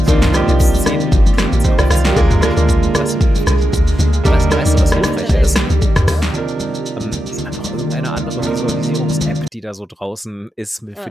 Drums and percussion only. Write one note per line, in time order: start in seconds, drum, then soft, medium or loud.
0.08 kick loud
0.08 low conga medium
0.08 shaker medium
0.22 snare medium
0.22 mid tom medium
0.22 shaker medium
0.34 cross-stick medium
0.34 high conga medium
0.34 shaker loud
0.48 shaker medium
0.60 kick loud
0.60 shaker medium
0.75 high conga medium
0.75 shaker medium
0.86 cross-stick loud
0.86 high conga medium
0.86 low conga medium
0.86 shaker loud
1.00 shaker medium
1.12 kick loud
1.12 shaker medium
1.27 high conga medium
1.27 shaker medium
1.38 cross-stick medium
1.38 snare medium
1.38 high conga medium
1.38 shaker loud
1.52 shaker soft
1.64 kick loud
1.64 shaker medium
1.79 cross-stick loud
1.79 shaker medium
1.90 cross-stick loud
1.90 high conga medium
1.90 low conga medium
1.90 shaker medium
2.05 snare medium
2.05 shaker medium
2.16 kick loud
2.16 low conga medium
2.16 shaker medium
2.31 mid tom medium
2.31 shaker medium
2.42 cross-stick medium
2.42 high conga medium
2.42 shaker loud
2.57 shaker medium
2.69 kick medium
2.69 shaker medium
2.83 high conga medium
2.83 shaker medium
2.95 cross-stick loud
2.95 high conga medium
2.95 low conga medium
2.95 shaker loud
3.09 shaker medium
3.21 kick loud
3.21 shaker medium
3.35 high conga medium
3.35 shaker medium
3.47 cross-stick medium
3.47 high conga medium
3.47 shaker medium
3.61 shaker soft
3.73 kick loud
3.73 shaker medium
3.88 shaker medium
3.99 high conga medium
3.99 low conga medium
3.99 shaker medium
4.13 shaker medium
4.25 kick loud
4.25 low conga medium
4.25 shaker medium
4.40 shaker medium
4.51 cross-stick medium
4.51 high conga medium
4.51 shaker loud
4.66 shaker medium
4.77 kick loud
4.77 shaker medium
4.92 cross-stick loud
4.92 high conga medium
4.92 shaker medium
5.04 cross-stick loud
5.04 high conga medium
5.04 low conga medium
5.04 shaker loud
5.18 shaker medium
5.29 kick loud
5.29 shaker medium
5.44 high conga medium
5.44 shaker medium
5.56 cross-stick medium
5.56 snare medium
5.56 high conga medium
5.56 shaker loud
5.70 shaker medium
5.82 kick loud
5.82 shaker medium
5.96 cross-stick loud
5.96 mid tom medium
5.96 shaker medium
6.08 cross-stick loud
6.08 open hi-hat medium
6.08 high conga medium
6.08 low conga medium
6.08 shaker medium
6.22 snare medium
6.22 shaker medium
6.34 low conga medium
6.34 shaker medium
6.48 shaker soft
6.60 high conga medium
6.60 shaker medium
6.75 shaker medium
6.86 shaker medium
7.01 high conga medium
7.01 shaker soft
7.12 high conga medium
7.12 low conga medium
7.12 shaker medium
7.26 shaker soft
7.38 low conga medium
7.38 shaker medium
7.53 high conga medium
7.53 shaker medium
7.64 high conga medium
7.64 shaker medium
7.79 shaker soft
7.90 shaker medium
8.05 shaker medium
8.17 high conga medium
8.17 low conga medium
8.17 shaker medium
8.31 shaker medium
8.42 low conga medium
8.42 shaker medium
8.57 shaker soft
8.69 high conga medium
8.69 shaker medium
8.83 shaker medium
8.95 shaker medium
9.09 high conga medium
9.09 shaker soft
9.21 high conga medium
9.21 low conga medium
9.21 shaker medium
9.35 shaker soft